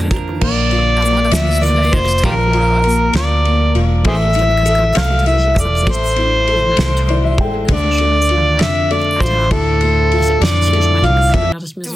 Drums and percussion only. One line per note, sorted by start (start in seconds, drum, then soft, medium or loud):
0.11 kick loud
0.11 closed hi-hat soft
0.41 kick loud
0.41 crash loud
0.71 ride soft
1.02 ride soft
1.31 snare loud
1.31 ride medium
1.63 ride soft
1.93 kick loud
1.93 ride soft
2.23 kick loud
2.23 ride medium
2.53 ride soft
2.84 ride soft
3.13 snare loud
3.13 ride medium
3.45 ride soft
3.75 ride soft
4.05 kick loud
4.05 ride medium
4.35 ride soft
4.66 ride soft
4.95 snare loud
4.95 ride medium
5.26 ride soft
5.56 kick loud
5.56 ride soft
5.87 kick loud
5.87 ride medium
6.16 ride soft
6.47 ride soft
6.77 snare loud
6.77 ride medium
7.09 ride soft
7.38 kick loud
7.38 ride soft
7.68 kick loud
7.68 ride medium
7.98 ride soft
8.29 ride soft
8.59 snare loud
8.59 ride medium
8.91 ride soft
9.20 kick loud
9.20 ride soft
9.51 kick loud
9.51 ride medium
9.81 ride soft
10.12 ride soft
10.42 snare loud
10.42 ride medium
10.73 ride soft
11.04 ride soft
11.34 kick loud
11.34 ride medium